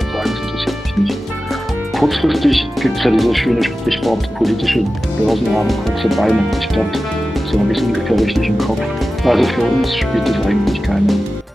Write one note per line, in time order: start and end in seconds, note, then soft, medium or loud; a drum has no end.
0.00 0.22 F#1 loud
0.00 0.17 A3 medium
0.00 0.17 D4 medium
0.00 0.17 F#4 medium
0.00 1.06 A4 medium
0.00 0.17 C5 medium
0.00 1.10 D5 loud
0.00 kick loud
0.00 closed hi-hat medium
0.25 0.40 A#1 medium
0.25 0.78 A3 medium
0.25 0.79 D4 medium
0.25 0.79 F#4 medium
0.25 0.78 D5 medium
0.25 snare loud
0.25 closed hi-hat medium
0.42 0.78 A1 medium
0.42 closed hi-hat medium
0.67 snare loud
0.67 closed hi-hat medium
0.85 1.21 G1 medium
0.85 kick medium
0.85 closed hi-hat medium
1.10 1.50 A3 medium
1.10 1.50 D4 medium
1.10 1.51 F#4 medium
1.10 1.50 A4 medium
1.10 snare loud
1.10 closed hi-hat medium
1.27 1.63 F#1 medium
1.27 1.67 C4 medium
1.27 1.67 D4 medium
1.27 1.67 A4 loud
1.27 closed hi-hat medium
1.51 snare loud
1.51 closed hi-hat medium
1.69 1.90 G1 loud
1.69 2.32 G2 medium
1.69 1.85 G3 medium
1.69 2.02 D4 medium
1.69 1.85 D4 medium
1.69 2.49 F4 medium
1.69 1.85 F4 medium
1.69 2.03 A#4 loud
1.69 1.85 A#4 medium
1.69 kick loud
1.69 closed hi-hat medium
1.94 2.09 A#1 medium
1.94 2.46 G3 medium
1.94 2.46 D4 medium
1.94 2.46 F4 medium
1.94 2.46 C5 medium
1.94 snare loud
1.94 closed hi-hat medium
2.03 2.51 A#3 medium
2.03 2.52 D4 medium
2.03 2.53 G4 medium
2.11 2.52 D2 medium
2.11 closed hi-hat medium
2.35 snare loud
2.35 closed hi-hat soft
2.52 2.88 A#1 medium
2.52 2.77 A#3 medium
2.52 2.76 D4 medium
2.52 2.77 F4 medium
2.52 kick loud
2.52 closed hi-hat medium
2.77 3.18 G3 medium
2.77 3.33 A#3 medium
2.77 3.17 D4 medium
2.77 3.33 D4 medium
2.77 3.17 F4 medium
2.77 3.19 G4 medium
2.77 3.18 A#4 medium
2.77 snare loud
2.77 closed hi-hat medium
2.95 3.16 A#1 medium
2.95 closed hi-hat medium
3.19 3.34 B1 medium
3.19 3.37 F4 medium
3.19 snare loud
3.19 closed hi-hat medium
3.37 3.57 C2 loud
3.37 3.99 C3 medium
3.37 4.58 G3 medium
3.37 3.52 G3 medium
3.37 4.58 A#3 medium
3.37 3.52 C4 medium
3.37 3.52 E4 medium
3.37 4.58 E4 medium
3.37 3.52 A#4 medium
3.37 kick loud
3.37 closed hi-hat medium
3.60 3.76 A1 medium
3.60 4.13 G3 medium
3.60 4.13 C4 medium
3.60 4.13 E4 medium
3.60 3.65 A4 medium
3.60 snare loud
3.60 closed hi-hat medium
3.66 4.15 A#4 medium
3.78 4.21 G1 medium
3.78 closed hi-hat medium
4.03 4.19 D5 medium
4.03 snare medium
4.03 closed hi-hat medium
4.20 4.56 A#1 medium
4.20 4.43 E5 medium
4.20 kick medium
4.20 closed hi-hat medium
4.45 4.85 G3 medium
4.45 4.85 C4 medium
4.45 4.85 E4 medium
4.45 4.85 A#4 medium
4.45 4.61 F5 medium
4.45 snare loud
4.45 closed hi-hat medium
4.62 4.82 C2 medium
4.62 4.84 G5 medium
4.62 snare medium
4.85 5.01 C#2 medium
4.85 5.02 A5 medium
4.85 mid tom medium
4.95 floor tom medium
5.03 5.24 D2 loud
5.03 5.65 D3 medium
5.03 5.33 G3 medium
5.03 5.33 D4 medium
5.03 5.33 E4 medium
5.03 5.32 F4 medium
5.03 5.33 C5 loud
5.03 kick loud
5.03 crash loud
5.27 5.42 C2 medium
5.27 snare loud
5.27 ride medium
5.45 5.81 A1 medium
5.45 5.84 C3 medium
5.45 5.84 E3 medium
5.45 5.76 G3 loud
5.45 5.86 G3 medium
5.45 5.86 D4 medium
5.45 5.86 E4 medium
5.45 5.86 G4 medium
5.45 5.51 A#4 medium
5.45 ride medium
5.51 5.88 C5 medium
5.69 kick medium
5.69 snare loud
5.69 ride soft
5.78 5.86 A3 medium
5.86 6.07 F2 loud
5.86 6.27 D3 medium
5.86 6.27 F3 medium
5.86 6.19 A#3 loud
5.86 6.06 D4 medium
5.86 6.06 F4 medium
5.86 6.06 A#4 medium
5.86 kick loud
5.86 ride medium
6.11 6.25 E2 medium
6.11 6.15 C#4 soft
6.11 6.51 F4 medium
6.11 6.51 A#4 medium
6.11 snare loud
6.11 ride medium
6.16 6.28 C4 loud
6.16 6.54 D4 medium
6.28 6.49 D#2 medium
6.28 6.67 D3 medium
6.28 6.67 F3 medium
6.28 6.70 A#3 loud
6.28 ride medium
6.53 6.67 E2 medium
6.53 kick medium
6.53 snare loud
6.53 ride medium
6.70 6.91 F2 loud
6.70 7.02 C3 medium
6.70 7.02 D#3 medium
6.70 6.99 G3 medium
6.70 7.00 A3 medium
6.70 6.99 D4 medium
6.70 6.99 D#4 medium
6.70 6.99 F4 medium
6.70 6.99 A4 medium
6.70 kick loud
6.70 ride medium
6.93 7.08 D2 medium
6.93 snare loud
6.93 ride medium
7.03 7.49 C3 medium
7.03 7.49 D#3 medium
7.03 7.34 A3 loud
7.11 7.32 D#2 loud
7.11 7.52 G3 medium
7.11 7.52 D4 medium
7.11 7.52 D#4 medium
7.11 7.52 F4 medium
7.11 7.52 A4 medium
7.11 ride medium
7.35 7.50 D2 loud
7.35 7.53 G3 medium
7.35 kick medium
7.35 snare loud
7.35 ride soft
7.53 7.73 C2 loud
7.53 8.14 A#2 medium
7.53 7.91 C3 medium
7.53 8.14 D#3 medium
7.53 8.15 G3 medium
7.53 7.72 A#3 medium
7.53 7.72 C4 medium
7.53 7.72 D#4 medium
7.53 7.72 G4 medium
7.53 7.72 C5 medium
7.53 kick loud
7.53 ride medium
7.76 7.91 A#1 medium
7.76 7.94 A#3 medium
7.76 7.94 C4 medium
7.76 7.93 D#4 medium
7.76 7.93 G4 medium
7.76 7.94 D5 medium
7.76 snare loud
7.76 ride medium
7.94 8.29 F1 loud
7.94 8.29 A3 medium
7.94 8.29 D#4 medium
7.94 8.29 F4 medium
7.94 8.29 G4 medium
7.94 8.00 B4 medium
7.94 ride medium
8.00 8.31 C5 medium
8.18 kick medium
8.18 snare loud
8.18 ride medium
8.35 8.59 A#1 loud
8.35 8.97 A#2 medium
8.35 8.65 A#3 loud
8.35 8.65 D4 medium
8.35 8.65 F4 medium
8.35 8.65 A4 medium
8.35 8.65 C5 loud
8.35 kick loud
8.35 ride medium
8.59 8.74 C2 medium
8.59 snare loud
8.59 ride medium
8.76 8.97 D2 medium
8.76 9.56 C3 medium
8.76 9.17 D3 medium
8.76 9.07 G3 medium
8.76 9.18 A#3 medium
8.76 9.18 D4 medium
8.76 9.18 F4 medium
8.76 9.18 A4 medium
8.76 9.18 D5 medium
8.76 ride medium
9.01 9.16 E2 loud
9.01 kick medium
9.01 snare loud
9.01 ride soft
9.09 9.18 A3 loud
9.17 9.53 F2 loud
9.17 9.59 D3 medium
9.17 9.58 F3 medium
9.17 9.48 A#3 loud
9.17 kick loud
9.17 ride medium
9.43 9.83 A#3 medium
9.43 9.47 C#4 soft
9.43 9.83 F4 medium
9.43 9.83 A4 medium
9.43 9.83 C5 medium
9.43 snare loud
9.43 ride medium
9.48 9.60 C4 loud
9.48 9.85 D4 medium
9.59 9.80 A#1 medium
9.59 9.98 D3 medium
9.59 9.98 F3 medium
9.59 10.01 A#3 loud
9.59 ride medium
9.84 9.99 B1 medium
9.84 kick medium
9.84 snare loud
9.84 ride medium
10.00 10.22 C2 loud
10.00 10.63 C3 medium
10.00 10.42 D3 medium
10.00 10.80 F3 medium
10.00 10.42 A3 loud
10.00 10.30 A#3 medium
10.00 10.30 D4 medium
10.00 10.30 F4 medium
10.00 10.31 G4 medium
10.00 10.30 C5 medium
10.00 kick loud
10.00 ride medium
10.26 10.41 D2 loud
10.26 snare loud
10.26 ride medium
10.43 10.63 C2 loud
10.43 11.22 A#2 medium
10.43 11.22 D3 medium
10.43 10.81 G3 medium
10.43 10.83 A#3 medium
10.43 10.83 D4 medium
10.43 10.83 F4 medium
10.43 10.83 G4 medium
10.43 10.49 G#4 medium
10.43 kick medium
10.43 ride medium
10.48 10.86 A4 medium
10.67 10.82 D2 medium
10.67 kick medium
10.67 snare loud
10.67 ride soft
10.84 11.19 E2 loud
10.84 kick loud
10.84 ride medium
11.08 11.41 A#3 medium
11.08 11.41 D4 medium
11.08 11.41 F4 medium
11.08 11.41 G4 medium
11.08 11.41 C5 medium
11.08 snare loud
11.08 ride medium
11.26 11.41 G#1 loud
11.26 ride medium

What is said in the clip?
und sagen, es interessiert mich nicht. Kurzfristig gibt es ja dieses schöne Sprichwort, politische Börsen haben kurze Beine. Ich glaube, so habe ich es ungefähr richtig im Kopf. Also für uns spielt es eigentlich keine,